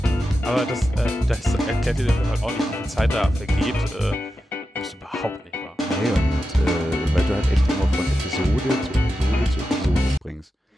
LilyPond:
<<
  \new Staff \with { instrumentName = "Clean electric guitar" } { \time 4/4 \key d \mixolydian \tempo 4 = 118 <b f' a' f''>16 r8 <b f' a' f''>16 r16 <b f' a' f''>16 r8 <b f' a' e''>16 r8 <b f' a' f''>16 r16 <b f' a' f''>16 r8 | <d' g' b' e''>8 r16 <d' g' b' fis''>16 r16 <d' g' b' e''>16 r8 <d' g' b' e''>16 r8 <d' g' b' fis''>16 r16 <d' g' b' e''>8 r16 | <d' g' b' fis''>16 r8 <d' g' b' fis''>16 r16 <d' g' b' fis''>16 r8 <d' g' b' e''>8 r16 <d' g' b' fis''>16 r8 <d' g' b' e''>16 r16 | <c' fis' a' e''>8 r8 <c' fis' a' fis''>16 r16 <c' fis' a' fis''>16 r16 <c' fis' a' e''>8 r4 <c' fis' a' fis''>16 r16 |
r16 <c' fis' a' fis''>16 r8 <c' fis' a' e''>16 r16 <c' fis' a' fis''>16 r8 <c' fis' a' e''>8 r8. <c' fis' a' fis''>16 r16 | }
  \new Staff \with { instrumentName = "Picked electric bass" } { \clef bass \time 4/4 \key d \mixolydian g,,8. r4 a,,16 r16 b,,16 r16 g,,16 r16 g,,16 g,,16 gis,,16 | a,,8. r4 d,16 r16 e,16 r16 g,,16 r16 a,,16 r16 gis,,16 | r1 | d,8 r16 c,16 r8. d,16 r8 c,8 r16 c,16 r16 cis,16 |
r8 d,16 r8. a,,16 r16 c,8 r8. d,16 c,16 cis,16 | }
  \new DrumStaff \with { instrumentName = "Drums" } \drummode { \time 4/4 <hh bd>16 <hh sn>16 <hh bd>16 <hh sn>16 sn16 hh16 <hh bd>16 hh16 hh16 hh16 hh16 <hh bd sn>16 sn16 hh16 hh16 hh16 | <hh bd>16 sn16 hh16 <hh sn>16 sn16 hh16 hho16 <hh bd>16 <hh sn>16 <hh bd>16 hh16 <hh bd sn>16 sn16 hh16 hh16 hh16 | r4 r4 r4 r16 sn16 sn16 sn16 | <bd rb>16 sn16 rb16 <bd rb sn>16 <rb sn>16 rb16 rb16 rb16 <bd rb sn>8 rb16 <bd rb sn>16 <rb sn>16 rb16 <hho rb>16 rb16 |
<hhp rb>16 <rb sn>16 <bd rb>16 <rb sn>16 <rb sn>16 rb16 <bd rb>16 rb16 <rb sn>8 <bd rb>16 <rb sn>16 <rb sn>16 <bd rb>16 <hho rb>16 rb16 | }
>>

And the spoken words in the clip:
Ja. Aber das, äh, das erklärt dir der Film halt auch nicht, wie viel Zeit da vergeht, äh, nimmst du überhaupt nicht wahr. Nee, und äh, weil du halt echt immer von Episode zu Episode zu Episode springst.